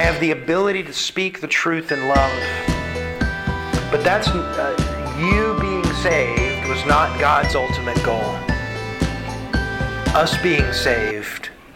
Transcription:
Already playing: glockenspiel C7
0.04 kick, crash
1.89 fiddle A4, glockenspiel A6
2.15 twelve-string acoustic guitar E2 B2 E3 G3 B3 G4, upright bass E2, string section E3 B3 G4, five-string banjo B4, fiddle B4, glockenspiel B6, kick, floor tom, crash
2.41 twelve-string acoustic guitar E3 G3 B3 G4, fiddle A4, five-string banjo E5, glockenspiel A6, tambourine
2.68 twelve-string acoustic guitar E2 B2 E3 G3 B3 G4, upright bass E2, five-string banjo B5, kick, snare, clap, tambourine
2.95 twelve-string acoustic guitar E3 G3 B3 G4, five-string banjo B4, tambourine
3.21 upright bass E2, twelve-string acoustic guitar E3 G3 B3 G4, fiddle G4, five-string banjo E5, glockenspiel G6, kick, floor tom, tambourine
3.47 upright bass E2, twelve-string acoustic guitar E3 G3 B3 G4, five-string banjo B5, floor tom, tambourine
3.73 upright bass B1, twelve-string acoustic guitar E2 B2 E3 G3 B3 G4, five-string banjo B4, kick, snare, clap, tambourine
4.00 twelve-string acoustic guitar E3 G3 B3 G4, five-string banjo E5, tambourine
4.26 upright bass D2, twelve-string acoustic guitar D3 A3 D4 G4, string section D3 A3, fiddle E4, five-string banjo A5, glockenspiel E6, kick, floor tom
4.53 twelve-string acoustic guitar A3 D4 G4, five-string banjo A4, tambourine
4.79 upright bass D2, twelve-string acoustic guitar D3 A3 D4 G4, five-string banjo D5, kick, snare, clap, tambourine
5.05 twelve-string acoustic guitar A3 D4 G4, five-string banjo A5, tambourine
5.23 fiddle C4, glockenspiel C6
5.31 upright bass D2, twelve-string acoustic guitar D3 A3 D4 G4, fiddle D4, five-string banjo A4, glockenspiel D6, kick, floor tom, tambourine
5.57 upright bass D2, twelve-string acoustic guitar A3 D4 G4, five-string banjo D5, floor tom, tambourine
5.84 upright bass B1, twelve-string acoustic guitar D3 A3 D4 G4, five-string banjo A5, kick, snare, clap, tambourine
6.10 twelve-string acoustic guitar A3 D4 G4, five-string banjo A4, fiddle C5, glockenspiel C7, tambourine
6.37 twelve-string acoustic guitar E2 B2 E3 G3 B3 G4, upright bass E2, string section B2 E3, five-string banjo G4, fiddle D5, glockenspiel D7, kick, floor tom
6.62 twelve-string acoustic guitar E3 G3 B3 G4, fiddle C5, five-string banjo E5, glockenspiel C7, tambourine
6.89 twelve-string acoustic guitar E2 B2 E3 G3 B3 G4, upright bass E2, five-string banjo G5, kick, snare, clap, tambourine
7.15 twelve-string acoustic guitar E3 G3 B3 G4, five-string banjo B4, tambourine
7.42 upright bass E2, twelve-string acoustic guitar E3 G3 B3 G4, fiddle B4, five-string banjo E5, glockenspiel B6, kick, floor tom, tambourine
7.68 upright bass E2, twelve-string acoustic guitar E3 G3 B3 G4, five-string banjo B5, floor tom, tambourine
7.95 upright bass B1, twelve-string acoustic guitar E2 B2 E3 G3 B3 G4, five-string banjo B4, kick, snare, clap, tambourine
8.21 twelve-string acoustic guitar E3 G3 B3 G4, five-string banjo E5, tambourine
8.48 upright bass A1, twelve-string acoustic guitar A2 E3 G3 C4 G4, string section A3 C4 G4, fiddle A4, five-string banjo A5, glockenspiel A6, kick, floor tom, tambourine
8.75 twelve-string acoustic guitar G3 C4 G4, five-string banjo A4, tambourine
9.01 upright bass A1, twelve-string acoustic guitar A2 E3 G3 C4 G4, five-string banjo C5, kick, snare, clap, tambourine
9.27 twelve-string acoustic guitar G3 C4 G4, five-string banjo A5, tambourine
9.53 upright bass A1, twelve-string acoustic guitar E3 G3 C4 G4, fiddle G4, five-string banjo A4, glockenspiel G6, kick, floor tom, tambourine
9.80 upright bass A1, twelve-string acoustic guitar G3 C4 G4, five-string banjo C5, floor tom, tambourine
10.06 upright bass E2, twelve-string acoustic guitar A2 E3 G3 C4 G4, five-string banjo A5, kick, snare, clap, tambourine
10.32 twelve-string acoustic guitar G3 C4 G4, five-string banjo A4, fiddle A4, glockenspiel A6, floor tom, tambourine
10.59 upright bass E1, twelve-string acoustic guitar E2 B2 E3 G3 B3 G4, string section E3 B3, fiddle G4, five-string banjo B4, glockenspiel G6, kick, floor tom
10.84 twelve-string acoustic guitar E3 G3 B3 G4, fiddle G4, five-string banjo E5, glockenspiel G6, tambourine

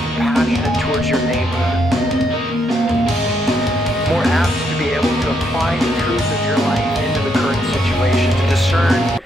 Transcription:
Already playing: picked electric bass D#2, distorted electric guitar D#3 A#3 D#4
0.16 distorted electric guitar D#3 A#3
0.35 picked electric bass D#2, distorted electric guitar D#3 A#3, snare, crash
0.54 picked electric bass D#2, distorted electric guitar D#3 A#3, overdriven electric guitar D#5 G#5, kick
0.65 kick
0.74 picked electric bass D#2, distorted electric guitar D#3 A#3 D#4, kick, crash
0.78 overdriven electric guitar F#4 D#5
0.94 picked electric bass D#2, distorted electric guitar D#3 A#3, kick
0.99 overdriven electric guitar D#5
1.13 picked electric bass D#2, distorted electric guitar D#3 A#3, snare, crash
1.33 picked electric bass F1, distorted electric guitar F2 C3 F3, kick
1.51 picked electric bass F1, distorted electric guitar F2 C3 F3, overdriven electric guitar F5, crash
1.72 picked electric bass F1, distorted electric guitar F2 C3
1.90 picked electric bass D2, distorted electric guitar F2 C3, snare, crash
1.96 overdriven electric guitar D#5
2.10 distorted electric guitar F2 C3, overdriven electric guitar D#5, kick
2.21 kick
2.30 distorted electric guitar D#3 A#3 D#4, overdriven electric guitar A#4
2.49 distorted electric guitar D#3 A#3
2.68 distorted electric guitar D#3 A#3, overdriven electric guitar F5, snare
2.88 distorted electric guitar D#3 A#3, floor tom
3.06 picked electric bass G#1, distorted electric guitar G#2 D#3 G#3, overdriven electric guitar D#5, kick, crash
3.26 picked electric bass G#1, distorted electric guitar G#2 D#3 G#3
3.46 picked electric bass G#1, distorted electric guitar G#2 D#3 G#3, overdriven electric guitar D#5, snare, open hi-hat
3.66 picked electric bass G#1, distorted electric guitar G#2 D#3 G#3, kick
3.84 picked electric bass G#1, distorted electric guitar G#2 D#3 G#3, kick, open hi-hat
3.90 overdriven electric guitar D#5
4.04 picked electric bass G#1, distorted electric guitar G#2 D#3 G#3, overdriven electric guitar C5, kick
4.23 picked electric bass F2, distorted electric guitar G#2 D#3 G#3, snare, open hi-hat
4.44 picked electric bass D#2, distorted electric guitar D#3 A#3 D#4, overdriven electric guitar A#4, kick, crash
4.63 picked electric bass D#2, distorted electric guitar D#3 A#3 D#4, overdriven electric guitar A#4
4.82 picked electric bass D#2, distorted electric guitar D#3 A#3 D#4, overdriven electric guitar G#4
5.01 picked electric bass D#2, distorted electric guitar D#3 A#3 D#4, overdriven electric guitar G4, snare, open hi-hat
5.22 picked electric bass D#2, distorted electric guitar D#3 A#3 D#4, overdriven electric guitar G4, kick
5.40 picked electric bass D#2, distorted electric guitar D#3 A#3 D#4, kick, open hi-hat
5.59 picked electric bass D#2, distorted electric guitar D#3 A#3 D#4, kick
5.79 picked electric bass C#2, distorted electric guitar D#3 A#3 D#4, overdriven electric guitar A#4, snare, open hi-hat
5.98 distorted electric guitar D#3 A#3 D#4, kick
6.17 picked electric bass G#1, distorted electric guitar G#2 D#3 G#3, overdriven electric guitar D#5, kick, crash
6.37 picked electric bass G#1, distorted electric guitar G#2 D#3 G#3
6.55 picked electric bass G#1, distorted electric guitar G#2 D#3 G#3, overdriven electric guitar F5, snare, open hi-hat
6.76 picked electric bass G#1, distorted electric guitar G#2 D#3 G#3, kick
6.96 picked electric bass G#1, distorted electric guitar G#2 D#3 G#3, overdriven electric guitar D#5, kick, open hi-hat
7.14 picked electric bass G#1, distorted electric guitar G#2 D#3 G#3, overdriven electric guitar C#5, kick
7.33 picked electric bass G#1, distorted electric guitar G#2 D#3 G#3, overdriven electric guitar C5, snare, open hi-hat
7.54 picked electric bass G#1, distorted electric guitar G#2 D#3 G#3, overdriven electric guitar A#4, kick
7.72 picked electric bass F#1, distorted electric guitar F#2 C#3 F#3, overdriven electric guitar C#5, kick, open hi-hat
7.91 picked electric bass F#1, distorted electric guitar F#2 C#3 F#3, overdriven electric guitar D#5
8.11 picked electric bass F#1, distorted electric guitar F#2 C#3 F#3, snare, open hi-hat
8.31 picked electric bass F#1, distorted electric guitar F#2 C#3 F#3, overdriven electric guitar C#5, kick
8.50 picked electric bass F#1, distorted electric guitar F#2 C#3 F#3, kick, open hi-hat
8.70 picked electric bass F#1, distorted electric guitar F#2 C#3 F#3, overdriven electric guitar C5, kick
8.88 picked electric bass A#1, distorted electric guitar F#2 C#3 F#3, overdriven electric guitar F5, snare, open hi-hat
9.07 distorted electric guitar F#2 C#3 F#3, kick

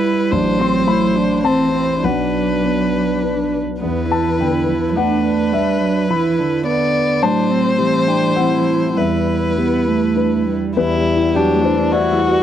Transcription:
Already playing: cello G3, grand piano D4 B4 E5, viola E4, violin B4
0.31 grand piano A1, cello F#3, viola D4, violin C5
0.59 viola C4, grand piano C6
0.87 grand piano A3 B5, viola E4
1.16 viola D4
1.44 cello E3, grand piano C4 C5 A5, viola C4, violin C5
1.74 viola C4
2.03 grand piano B1 F#5, cello F#3, viola D4, violin B4
2.63 grand piano B3
3.23 grand piano D4 B4
3.81 grand piano E2, cello E3, viola B3, violin B4
4.11 viola E4, grand piano A5
4.39 cello D3, grand piano B3 G5
4.67 cello E3
4.95 cello A3, viola D4, grand piano D4 B4 F#5, violin B4
5.24 viola D4
5.52 cello G3, grand piano E5
5.81 cello F#3
6.09 cello E3, viola E4, grand piano B5
6.39 cello D3
6.67 viola B3, violin D5
7.22 grand piano A2 A5, cello F#3, viola D4, violin C5
7.51 viola C4
7.78 cello E3, grand piano G3, viola C4
8.07 viola D4, grand piano G5
8.36 grand piano C4 C5 F#5, viola E4
8.96 grand piano E2 E5, cello G3, viola E4, violin B4
9.57 grand piano G3, cello B3
9.87 cello A3
10.16 grand piano D4 B4
10.47 cello G3
10.77 grand piano E2 B4, viola G3, violin E4
10.97 grand piano G3
11.16 grand piano E4
11.35 viola F#3, grand piano G3, violin D4, cello G4
11.54 grand piano A3
11.64 viola E3, cello D4, grand piano C5
11.74 grand piano G3
11.92 cello E4, grand piano E4 D5, violin F#4
12.12 grand piano G3
12.21 cello F#4
12.31 grand piano D5

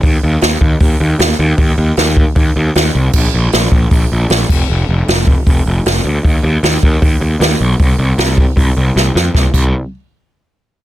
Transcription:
0.03 picked electric bass D#2, kick, open hi-hat
0.23 picked electric bass D#2
0.41 picked electric bass D#2, snare, open hi-hat
0.61 picked electric bass D#2, kick
0.80 picked electric bass D#2, kick, open hi-hat
1.00 picked electric bass D#2
1.19 picked electric bass D#2, snare, open hi-hat
1.39 picked electric bass D#2
1.58 picked electric bass D#2, kick, open hi-hat
1.78 picked electric bass D#2
1.97 picked electric bass D#2, snare, open hi-hat
2.17 kick
2.36 picked electric bass D#2, kick, open hi-hat
2.56 picked electric bass D#2
2.75 picked electric bass D#2, snare, open hi-hat
2.95 picked electric bass C2
3.13 picked electric bass A#1, kick, crash
3.34 picked electric bass A#1
3.52 picked electric bass A#1, snare, open hi-hat
3.72 picked electric bass A#1, kick
3.91 picked electric bass A#1, kick, open hi-hat
4.12 picked electric bass A#1
4.30 picked electric bass A#1, snare, open hi-hat
4.49 picked electric bass F1, kick, crash
4.70 picked electric bass F1
4.89 picked electric bass F1
5.08 picked electric bass F1, snare, open hi-hat
5.27 kick
5.47 picked electric bass F1, kick, open hi-hat
5.66 picked electric bass F1
5.86 picked electric bass F1, snare, open hi-hat
6.04 picked electric bass D2
6.24 picked electric bass D#2, kick, open hi-hat
6.43 picked electric bass D#2
6.63 picked electric bass D#2, snare, open hi-hat
6.83 picked electric bass D#2, kick
7.02 picked electric bass D#2, kick, open hi-hat
7.21 picked electric bass D#2
7.40 picked electric bass D#2, snare, open hi-hat
7.60 picked electric bass B1
7.79 picked electric bass C2, kick, open hi-hat
7.98 picked electric bass C2
8.18 picked electric bass C2, snare, open hi-hat
8.38 kick
8.57 picked electric bass C2, kick, open hi-hat
8.77 picked electric bass C2
8.96 picked electric bass C2, snare
9.15 picked electric bass F2, snare
9.35 picked electric bass C2, kick, snare
9.54 picked electric bass C2, kick, crash

